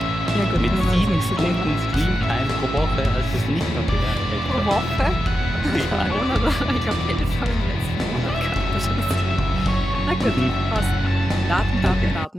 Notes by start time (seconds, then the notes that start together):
Already playing: A2 E3 A3 C#4 E4 E5
0.00 A1 E3 A3 C#4 E4
0.27 A1 A2 E3 A3 C#4 E4 E5, snare, crash
0.55 E2 E3 A3 C#4 E4, muted distorted electric guitar stroke, kick
0.69 A3 C#4 E4, muted distorted electric guitar stroke
0.80 A1 C#5, kick, crash
0.96 A3 C#4 E4
1.09 A1 E3 A3 C#4 C#5
1.13 E4
1.25 muted distorted electric guitar stroke
1.37 A1 A2 E3 A3 C#4 E4 E5, snare, crash
1.51 A3 C#4 E4
1.65 A1 E3 A3 C#4 E4
1.79 A3 C#4 E4
1.93 A1 A2 E3 A3 C#4 E4 F#5, kick, crash
2.08 A3 C#4 E4
2.21 A1 E3 A3 C#4 E5
2.25 E4
2.48 A1 A2 E3 A3 C#4 E4, snare, crash
2.76 A1 E3 A3 C#4 E4, muted distorted electric guitar stroke, kick
2.89 A3 C#4 E4, muted distorted electric guitar stroke
3.05 A2, kick, crash
3.18 A3 C#4 E4
3.32 A1 E3 A3 C#4 E4
3.46 muted distorted electric guitar stroke
3.59 D#2 A2 E3 A3 C#4 E4, snare, crash
3.73 A3 C#4 E4
3.87 E1 E3 G#3 B3 E4 D5, kick
4.02 G#3 B3 E4
4.15 E1 E3 G#3 B3 E4, crash
4.28 G#3 B3 E4
4.42 E1 E3 G#3 B3 E4
4.69 E1 E3 G#3 B3 E4 E5, snare, crash
4.97 B1 E3 G#3 B3 E4, muted distorted electric guitar stroke, kick
5.11 G#3 B3 E4, muted distorted electric guitar stroke
5.26 E1 F#5, kick, crash
5.39 G#3 B3 E4
5.52 E1 E3 G#3 B3 E4
5.67 muted distorted electric guitar stroke
5.80 E1 E3 G#3 B3 E4, snare, crash
5.94 G#3 B3 E4
6.06 E1 E3 G#3 B3 E4
6.11 D5
6.21 G#3 B3 E4
6.35 E1 E3 G#3 B3 E4, kick, crash
6.50 G#3 B3 E4
6.63 E1 E3 G#3 B3 E4
6.90 E1 E3 G#3 B3 E4, snare, crash
7.17 E1 E3 G#3 B3 E4, muted distorted electric guitar stroke, kick
7.31 B3 E4, muted distorted electric guitar stroke
7.35 G#3
7.46 E2, kick, crash
7.60 G#3 B3 E4
7.73 E1 E3 G#3 B3 E4
7.86 muted distorted electric guitar stroke
8.00 E1 E3 G#3 B3, snare, crash
8.04 E4
8.14 G#3 B3 E4
8.27 E1 E3 G#3 B3 E4 E5
8.42 G#3 B3 E4
8.55 F#1 F#2 C#3 F#3 A3 C#4, kick, crash
8.70 F#3 A3 C#4
8.83 F#1 C#3 F#3 A3 C#4
9.10 F#1 F#2 C#3 F#3 A3 C#4 E5, snare, crash
9.38 C#2 C#3 F#3 A3, muted distorted electric guitar stroke, kick
9.42 C#4
9.51 F#3 A3 C#4, muted distorted electric guitar stroke
9.66 F#1 C#5, kick, crash
9.77 F#3 A3 C#4
9.92 F#1 C#3 F#3 A3 C#4 C#5
10.07 muted distorted electric guitar stroke
10.18 F#1 F#2 C#3 F#3 A3 C#4, snare, crash
10.24 E5
10.33 F#3 A3 C#4
10.46 F#1 C#3 F#3 A3 C#4
10.61 F#3 A3 C#4
10.74 F#1 F#2 C#3 F#3 A3 C#4, kick, crash
10.78 F#5
10.88 F#3 A3 C#4
11.01 F#1 C#3 F#3 A3 C#4
11.07 A5
11.28 F#1 F#2 C#3 F#3 A3 C#4, snare, crash
11.57 F#1 C#3 F#3 A3 C#4, muted distorted electric guitar stroke, kick
11.71 F#3 A3 C#4, muted distorted electric guitar stroke
11.86 F#2, kick, crash
11.97 F#3 A3 C#4
12.11 F#1 C#3 F#3 A3 C#4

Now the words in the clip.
Ja gut, mit sieben Stunden Streamtime pro Woche hast du es nicht. Okay, ja, echt Pro schockt. Woche? ja, pro Monat, ich glaube elf habe ich im letzten Monat gehabt. Na gut, mhm. passt. Daten, Daten, okay. Daten.